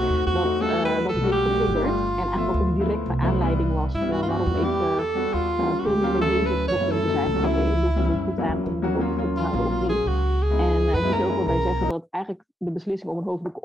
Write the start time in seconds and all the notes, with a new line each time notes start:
Already playing: F#4
0.00 A3 C4 D#4 F#4
0.09 D#2
0.27 E2 F#4
0.43 A3 C4 D#4 F#4
0.61 G3 A3 D4 F#4 A4
0.85 B4
1.09 A4
1.14 B1
1.21 G3 A3 D4 F#4
1.32 G4
1.48 G3 A3 D4 F#4
1.66 G1
1.74 G3 A3 D4 E4
1.83 G3 A3 D4 F4 G4
2.35 F3 A3 B3 E5
2.54 D2
2.80 F3 A3 B3 E4
3.06 C2
3.22 F3 A3 B3 E4
3.40 G3 B3 D4 E4
3.94 G2 E4
4.01 G3 B3 D4 E4
4.12 F#4
4.23 F4
4.27 G3 B3 D4 F#4 G4
4.46 E2
4.54 G3 B3 D4 E4
4.62 G3 B3 D4 E4 G4
4.99 A4
5.15 G3 B3 D4 F#4
5.33 D#2 F4
5.58 G3 A#3 C#4 F4
5.79 F#4
5.86 D2 G4
6.02 G3 A#3 C#4 F4
6.20 F#3 A3 C#4 E4 A4
6.45 B4
6.68 C#5
6.74 F#2
6.81 F#3 A3 C#4 E4
6.91 A4
7.08 F#3 A3 C#4 E4
7.26 C#2
7.34 F#3 A3 C#4 F#4
7.43 F#3 A3 C#4 E4
7.96 G3 B3 C#4 E4
8.13 F#2
8.38 F#3 A#3 C#4 E4
8.48 E2
8.66 D#2
8.82 F#3 A#3 C#4 F#4
8.99 F#3 A#3 C#4 F4
9.17 F#3 A#3 C#4 F4
9.37 F4
9.53 A#1 F#3 A#3 C#4 F4
9.70 F#3 A#3 C#4 F4
9.89 G#4
10.06 C#2 F#4
10.42 G#4
10.50 G#3 B3 D#4 E4
10.94 F#2 B4
11.02 G#3 B3 D#4 E4
11.11 G#3 A#3 C#4 E4 A#4
11.28 G#3 A#3 C#4 E4
11.47 B1 A#4
11.81 F#3 A#3 C#4 D#4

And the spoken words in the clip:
dat, uh, dat het heeft getriggerd. En eigenlijk ook een directe aanleiding was voor waarom ik er veel meer mee bezig begon te zijn. Van oké, doe ik er nu goed aan om die hoofddoek op te houden of niet? En ik moet je ook wel bij zeggen dat eigenlijk de beslissing om een hoofddoek